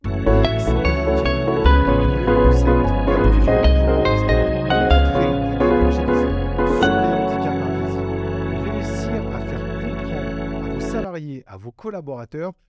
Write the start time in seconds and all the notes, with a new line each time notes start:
0.04 F#1 E3 F#3 A3 C#4 F#4
0.26 G#1 A3 E4 F#4 C#5
0.44 A1 E5
0.67 B1 A3 E4 F#4 E5
0.75 A3 E4 F#4 B4
0.84 C#2 C#5
1.07 A3 E4 F#4 C#5
1.24 C2 C#5
1.47 A3 E4 F#4 C#5
1.56 A3 E4 F#4 A4
1.64 C#2 C#3 F3 G#3 B3 G#4 B4
1.86 A1 B3 F4 G#4 C#5
2.04 B1
2.26 G#1 B3 F4 G#4 B4
2.36 B3 F4 G#4 B4
2.44 B1
2.67 B3 F4 G#4 B4
2.84 G1 G#5
3.07 B3 F4 G#4 C#5 F5
3.16 B3 F4 G#4 B4
3.24 G#1 G#2 F#3 C4 D#4
3.46 A#1 C4 F#4 G#4 D#5
3.64 C2 D#5
3.87 C4 F#4 G#4 A#4
3.97 C4 F#4 G#4 D#5
4.05 G#1 C5
4.28 A#1 C4 F#4 G#4 C5 D#5
4.47 C2
4.70 C4 F#4 G#4 D#5 F#5
4.81 C4 F#4 G#4 D#5
4.90 C#2 C#3 F3 G#3 B3 C#4 F5
5.14 B1 B3 F4 G#4 C#5
5.34 A1
5.60 B1 B3 F4 G#4 C#5
5.70 B3 F4 G#4 B4
5.81 C#2
6.08 D2 B3 F4 G#4 B4
6.30 F1
6.58 B3 F4 G#4 B4
6.70 B3 F4 G#4 B4
6.80 F#1 F#2 E3 F#3 A3 C#4 E4 F#4 F#5
6.84 C#5